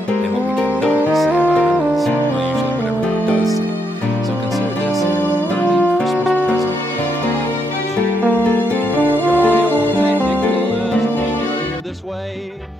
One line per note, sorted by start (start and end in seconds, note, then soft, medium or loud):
0.00 2.00 G#3 medium
0.08 1.03 G#3 medium
0.08 2.03 A#3 medium
0.08 0.39 C4 medium
0.08 2.03 G4 medium
0.08 0.39 G4 medium
0.08 0.39 A#4 medium
0.08 2.03 C5 medium
0.33 0.83 C4 medium
0.57 0.77 C4 medium
0.57 0.78 G4 medium
0.57 0.78 A#4 medium
0.82 1.51 C4 medium
0.82 1.08 D4 loud
0.82 1.51 G4 medium
0.82 1.52 A#4 medium
1.06 2.02 D#3 medium
1.06 1.33 D#4 loud
1.31 1.82 F4 loud
1.55 2.03 C4 medium
1.55 2.03 G4 medium
1.55 2.03 A#4 medium
1.80 2.32 D4 medium
2.05 3.01 C3 medium
2.05 2.37 D#3 medium
2.05 2.37 A#3 medium
2.05 3.02 C4 medium
2.05 2.37 D4 medium
2.05 3.03 A#4 medium
2.05 3.03 D5 medium
2.31 2.81 C4 medium
2.54 3.01 D#3 medium
2.54 3.01 A#3 medium
2.54 3.01 D4 medium
2.79 3.77 A3 medium
3.02 3.99 F3 medium
3.02 3.17 A3 medium
3.02 4.01 A3 medium
3.02 3.17 D#4 medium
3.02 5.96 F4 medium
3.02 3.18 G4 medium
3.02 5.96 G4 medium
3.02 4.01 D#5 medium
3.28 3.98 A3 medium
3.28 3.98 D#4 medium
3.28 3.98 G4 medium
4.01 4.97 A#2 medium
4.01 4.33 G3 medium
4.01 5.98 A#3 medium
4.01 4.33 D4 medium
4.01 4.34 F4 medium
4.01 5.97 D5 medium
4.28 4.78 C4 medium
4.51 4.66 G3 medium
4.51 4.66 D4 medium
4.51 4.66 F4 medium
4.76 5.46 G3 medium
4.76 5.46 D4 medium
4.76 5.52 D4 medium
4.76 5.46 F4 medium
5.01 5.97 F3 medium
5.49 5.83 G3 medium
5.49 5.83 D4 medium
5.49 5.83 F4 medium
5.49 6.02 F4 loud
5.98 6.95 D3 medium
5.98 6.31 A#3 medium
5.98 7.94 C4 medium
5.98 6.31 C4 medium
5.98 7.93 F#4 medium
5.98 6.31 F#4 medium
5.98 6.24 F#4 loud
5.98 7.93 A#4 medium
5.98 7.94 D5 medium
6.26 6.70 F#4 loud
6.48 7.18 A#3 medium
6.48 7.18 C4 medium
6.48 7.18 F#4 medium
6.72 6.95 F#4 medium
6.97 7.94 D3 medium
6.97 7.22 F4 medium
7.21 7.92 A#3 medium
7.21 7.92 C4 medium
7.21 7.92 F#4 medium
7.21 7.46 G#4 medium
7.45 7.71 A#4 medium
7.71 8.06 G4 medium
7.95 8.92 G3 medium
7.95 10.88 A#3 medium
7.95 8.41 A#3 medium
7.95 8.41 F4 medium
7.95 10.88 G4 medium
7.95 11.80 A4 medium
7.95 8.42 A4 medium
7.95 10.88 F5 medium
8.22 8.73 A#3 loud
8.45 8.59 A#3 medium
8.45 8.60 F4 medium
8.45 8.60 A4 medium
8.70 9.40 A#3 medium
8.70 8.95 C4 medium
8.70 9.40 F4 medium
8.70 9.40 A4 medium
8.93 9.90 D3 medium
8.93 9.23 D4 loud
9.21 9.69 F4 loud
9.43 10.38 A#3 medium
9.43 10.38 F4 medium
9.43 10.38 A4 medium
9.70 9.92 D4 medium
9.93 10.89 G3 medium
9.93 10.17 D4 loud
10.20 10.71 C4 medium
10.42 10.75 A#3 soft
10.42 10.75 F4 medium
10.42 10.76 A4 medium
10.70 11.66 A#3 medium
10.91 11.80 D3 medium
10.91 11.06 A3 medium
10.91 11.80 C4 medium
10.91 11.06 C4 medium
10.91 11.80 F#4 medium
10.91 11.06 F#4 medium
10.91 11.80 D5 medium
11.15 11.80 C4 medium
11.15 11.38 D4 medium
11.15 11.80 F#4 medium
11.40 11.80 F#4 medium